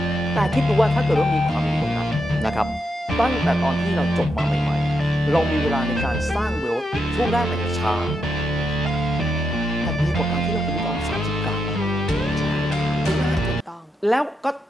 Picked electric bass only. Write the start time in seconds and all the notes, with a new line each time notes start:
Already playing: F1
0.37 D1
0.53 D1
1.50 D#1
1.81 A#1
2.13 D1
2.29 D1
3.09 D1
3.41 F1
4.21 D1
4.38 D1
5.34 D#1
5.65 A#1
5.97 D1
6.13 D1
6.93 D1
7.26 F1
8.06 D1
8.23 D1
9.20 D#1
9.51 A#1
9.83 D1
9.99 D1
10.15 F1
10.79 A1
10.96 D1
11.13 G#1
11.75 G1
12.09 D1
13.05 D#1
13.37 A#1